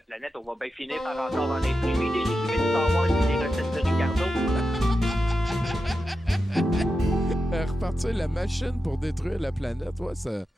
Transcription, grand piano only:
X:1
M:4/4
L:1/8
Q:"Swing" 1/4=184
K:F
V:1 name="Grand piano"
z8 | [CEGA] z2 [CEFA]3 z2 | [B,DFA] z2 [B,DEG]3 z2 | [A,CEG] z2 [A,CEG]3 z2 |
z6 z [F,,A,CEG] | [F,,F,A,EG] [F,,F,A,EG]6- [F,,F,A,EG]- | [F,,F,A,EG]8 |]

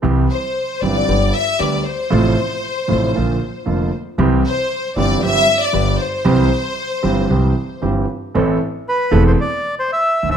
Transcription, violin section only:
X:1
M:4/4
L:1/16
Q:1/4=116
K:C
V:1 name="Violin section"
z2 c4 d4 e2 d2 c2- | c12- c2 z2 | z2 c4 d2 e3 d3 c2- | c12 z4 |
[K:Am] z16 |]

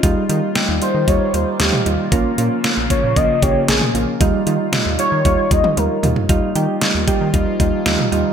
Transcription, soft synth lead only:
X:1
M:4/4
L:1/16
Q:1/4=115
K:Ebmix
V:1 name="Soft synth lead"
z6 c2 d2 c2 G3 z | z6 d2 e2 d2 A3 z | z6 d4 e2 B3 z | z16 |]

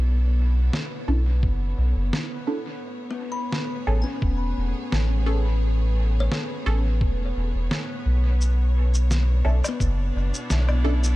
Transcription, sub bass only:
X:1
M:4/4
L:1/16
Q:1/4=86
K:Bdor
V:1 name="Sub bass" clef=bass
B,,,4 z2 B,,,2 F,,,2 B,,, F,,, z4 | z6 A,,, z E,,,2 E,,, z A,,,4- | A,,,4 z2 A,,,2 E,,,2 E,,, E,,, z2 B,,,2- | B,,,6 B,,, z F,,,2 F,,, z B,,,4 |]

